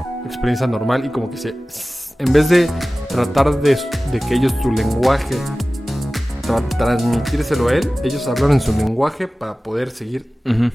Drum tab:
CC |----------------|x---------------|----------------|----------------|
HH |----------------|x-o-x-o-x-o-x-o-|x-o-x-o-x-o-x-o-|x-o-x-o-x-o-x-o-|
SH |----------------|xxxxxxxxxxxxxxxx|xxxxxxxxxxxxxxxx|xxxxxxxxxxxxxxxx|
CP |----------------|----x-------x---|----x-------x---|----x-------x---|
SD |----------------|----o-------o---|----o-------o---|----o-------o---|
BD |----------------|o---o---o---o---|o---o---o---o---|o---o---o---o---|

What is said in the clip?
experiencia normal y como que se... En vez de tratar de, de que ellos su lenguaje, tra- transmitírselo a él, ellos hablaron en su lenguaje para poder seguir Ujú.